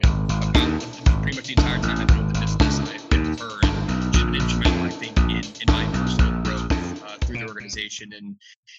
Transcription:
<<
  \new Staff \with { instrumentName = "Slap bass" } { \clef bass \time 4/4 \key gis \dorian \tempo 4 = 117 gis,,8 gis,,8 dis,8 r8 gis,,8 r8 fis,,8 a,,8 | gis,,8 gis,,8 cis,8 r8 dis,8 r8 gis,,8 b,,8 | ais,,8 ais,,8 eis,8 r8 ais,,8 r8 gis,,8 b,,8 | ais,,8 ais,,8 eis,8 r8. ais,16 r16 ais,16 eis,16 r16 bis,,16 b,,16 | }
  \new DrumStaff \with { instrumentName = "Drums" } \drummode { \time 4/4 <hh bd>8 hh16 hh16 <bd sn>8 hh16 hh16 <hh bd>8 hh16 hh16 <bd sn>8 hh16 hh16 | <hh bd>8 hh16 hh16 <bd sn>16 hh16 hh16 hh16 <hh bd>16 hh16 hh16 hh16 <bd sn>8 hh16 hh16 | <hh bd>8 hh16 hh16 <bd sn>8 hh16 hh16 <hh bd>8 hh16 hh16 <bd sn>8 hh16 hh16 | <hh bd>8 hh16 hh16 <bd sn>16 hh16 hh16 hh16 <hh bd>16 hh16 hh16 hh16 <bd tommh>8 toml16 tomfh16 | }
>>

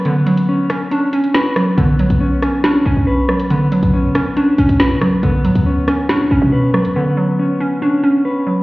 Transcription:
<<
  \new Staff \with { instrumentName = "Clean electric guitar" } { \time 4/4 \key b \minor \tempo 4 = 139 <b cis' b'>4 cis'4 cis'4 b'4 | b4 cis'4 cis'4 b'4 | b4 cis'4 cis'4 b'4 | b4 cis'4 cis'4 b'4 |
b4 cis'4 cis'4 b'4 | }
  \new Staff \with { instrumentName = "Synth pluck" } { \time 4/4 \key b \minor <d fis cis' d'>8 fis4 cis'8 d'8 cis'4 fis8 | d8 fis4 cis'8 d'8 cis'4 fis8 | d8 fis4 cis'8 d'8 cis'4 fis8 | d8 fis4 cis'8 d'8 cis'4 fis8 |
d8 fis4 cis'8 d'8 cis'4 fis8 | }
  \new Staff \with { instrumentName = "808-style bass" } { \clef bass \time 4/4 \key b \minor r1 | b,,8. b,,4 r8. b,,16 b,,4~ b,,16~ | b,,8. b,,8 d16 b,,16 r8. b,,16 b,,8 d16. b,,16. | b,,8 b,16 d,4~ d,16 b,8 b,,16 b,4 d,16 |
r1 | }
  \new DrumStaff \with { instrumentName = "Drums" } \drummode { \time 4/4 hh8 hh16 hh16 r8 <hh ss>8 hh8 hh16 hh16 sn8 <hh ss>8 | hh8 hh16 hh16 r8 <hh ss>8 <hh sn>4 r8 ss16 hh16 | hh8 hh16 hh16 r8 <hh ss>8 hh8 hh16 hh16 sn8 <hh ss>8 | hh8 hh16 hh16 r8 <hh ss>8 <hh sn>4 r8 ss16 hh16 |
r4 r4 r4 r4 | }
>>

